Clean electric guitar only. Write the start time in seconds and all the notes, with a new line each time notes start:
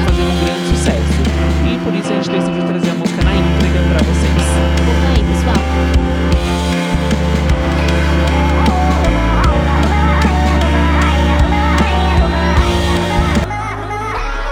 0.07 F3 C4
0.12 F4
1.26 F3 C4 E4
2.04 F3 C4 E4
2.25 F3 C4
2.29 E4
3.20 F3 C4
3.24 E4
4.37 F3 C4
4.41 E4
5.54 F3 C4 G4
6.31 F3 C4
6.35 F4
7.49 F3 C4 E4
8.26 F3 C4
8.31 D4
9.44 F3 A#3
9.49 D4
10.61 F3 A#3
10.66 D4
11.79 F3 A#3 G4
12.56 F3 A#3
12.60 F4